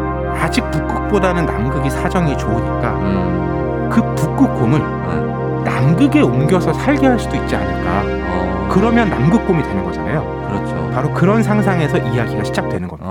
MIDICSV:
0, 0, Header, 1, 4, 480
1, 0, Start_track
1, 0, Key_signature, -3, "minor"
1, 0, Tempo, 500000
1, 12260, End_track
2, 0, Start_track
2, 0, Title_t, "Ambient pad"
2, 0, Program_c, 0, 92
2, 0, Note_on_c, 0, 63, 76
2, 0, Note_on_c, 0, 65, 69
2, 0, Note_on_c, 0, 67, 62
2, 0, Note_on_c, 0, 72, 71
2, 12260, Note_off_c, 0, 63, 0
2, 12260, Note_off_c, 0, 65, 0
2, 12260, Note_off_c, 0, 67, 0
2, 12260, Note_off_c, 0, 72, 0
2, 12260, End_track
3, 0, Start_track
3, 0, Title_t, "Synth texture"
3, 0, Program_c, 1, 99
3, 1598, Note_on_c, 1, 70, 72
3, 1600, Note_on_c, 1, 58, 70
3, 12260, Note_off_c, 1, 58, 0
3, 12260, Note_off_c, 1, 70, 0
3, 12260, End_track
4, 0, Start_track
4, 0, Title_t, "Synth drone"
4, 0, Program_c, 2, 95
4, 0, Note_on_c, 2, 36, 72
4, 0, Note_on_c, 2, 48, 64
4, 12260, Note_off_c, 2, 36, 0
4, 12260, Note_off_c, 2, 48, 0
4, 12260, End_track
0, 0, End_of_file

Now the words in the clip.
아직 북극보다는 남극이 사정이 좋으니까 음. 그 북극곰을 네. 남극에 옮겨서 살게 할 수도 있지 않을까. 어. 그러면 남극곰이 되는 거잖아요. 그렇죠. 바로 그런 상상에서 이야기가 시작되는 겁니다.